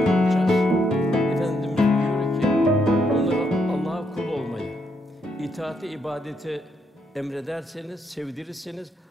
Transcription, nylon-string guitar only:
\new Staff \with { instrumentName = "Nylon-string guitar" } { \time 4/4 \key fis \dorian \tempo 4 = 139 << { <b e' a'>4 <b e' a'>4. <b e' a'>4. | <gis b e'>4. <gis b e'>4 <gis b e'>4 <b e' a'>8~ | <b e' a'>4. <b e' a'>4 <b e' a'>4. | <a cis' fis'>4 <a cis' fis'>4. <a cis' fis'>4. |
<b e' a'>4 <b e' a'>4 r8 <b e' a'>4. | } \\ { fis2 cis2 | cis2 gis,2 | fis2 cis2 | dis2 dis2 |
fis2 cis2 | } >> }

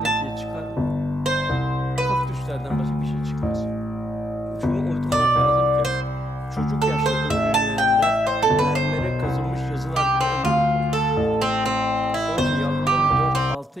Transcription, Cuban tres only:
\new Staff \with { instrumentName = "Cuban tres" } { \time 4/4 \key g \mixolydian \tempo 4 = 124 a''8 r2 c''4. | b'8 r2. r8 | r2 r8 d''4. | c''8 r4. a'8 c''8 e''8 a''8 |
g''8 e''8 \tuplet 3/2 { c''8 a'8 b'8 } c''4. r8 | r8 g'8 c'8 f'4 a'4 c'8 | c'4 e'8 c''4 g'4 c'8 | }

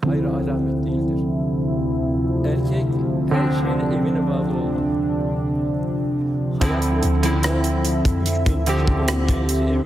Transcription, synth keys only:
\new Staff \with { instrumentName = "Synth keys" } { \clef bass \time 4/4 \key d \minor \tempo 4 = 73 <d f c' e'>1 | <d f c' d'>1 | <d f c' e'>8 r16 <d f c' e'>4~ <d f c' e'>16 r8 <d f c' g'>4 r8 | }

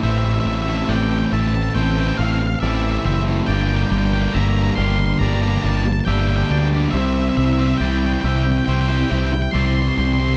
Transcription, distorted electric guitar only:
\new Staff \with { instrumentName = "Distorted electric guitar" } { \time 4/4 \key g \dorian \tempo 4 = 69 <a, e a c' e' a'>8. <a c' e' a'>16 <a, e a c' e' a'>8 <a c' e' a'>8 <a c' e' a'>16 <a c' e' a'>16 <a c' e' a'>8 <a, e a c' e' a'>8. <a c' e' a'>16 | <g, d g bes d' g'>8. <g bes d' g'>16 <g, d g bes d' g'>8 <g bes d' g'>8 <g bes d' g'>16 <g bes d' g'>16 <g bes d' g'>8 <g, d g bes d' g'>8. <g bes d' g'>16 | <c g c' e' g' c''>8. <c' e' g' c''>16 <c g c' e' g' c''>8 <c' e' g' c''>8 <c' e' g' c''>16 <c' e' g' c''>16 <c' e' g' c''>8 <c g c' e' g' c''>8. <c' e' g' c''>16 | }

